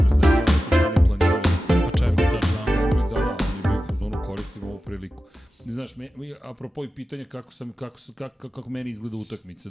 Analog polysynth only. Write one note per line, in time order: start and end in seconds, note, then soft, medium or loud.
0.23 0.39 D4 medium
0.23 0.39 E4 medium
0.23 0.39 F4 medium
0.23 0.39 G4 loud
0.72 0.87 D4 medium
0.72 0.87 E4 medium
0.72 0.87 F4 medium
0.72 0.87 C5 loud
1.21 1.36 C4 medium
1.21 1.36 D4 medium
1.21 1.36 F4 medium
1.21 1.36 A4 loud
1.70 1.85 C4 medium
1.70 1.85 D4 medium
1.70 1.85 F4 medium
1.70 1.85 A4 loud
2.18 2.34 C4 medium
2.18 2.34 D4 medium
2.18 2.34 F4 medium
2.18 2.34 A4 loud
2.67 3.06 B3 medium
2.67 3.06 D4 medium
2.67 3.06 G4 medium
2.67 3.06 A4 loud
3.16 3.31 B3 medium
3.16 3.31 D4 medium
3.16 3.31 G4 medium
3.16 3.31 B4 loud
3.65 3.80 B3 medium
3.65 3.80 D4 medium
3.65 3.80 G4 medium
3.65 3.80 A4 loud
4.13 4.29 B3 medium
4.13 4.29 D4 medium
4.13 4.29 G4 medium
4.13 4.29 A4 loud
4.62 4.78 B3 medium
4.62 4.78 D4 medium
4.62 4.78 G4 medium
4.62 4.78 A4 loud
5.11 5.26 C4 medium
5.11 5.26 D4 medium
5.11 5.26 G4 medium
5.11 5.26 C5 medium
5.60 5.75 C4 medium
5.60 5.75 D4 medium
5.60 5.75 G4 medium
5.60 5.75 C5 loud
6.09 6.24 C4 medium
6.09 6.24 D4 medium
6.09 6.24 G4 medium
6.09 6.24 C5 loud
6.57 6.73 C4 medium
6.57 6.73 D4 medium
6.57 6.73 G4 medium
6.57 6.73 C5 medium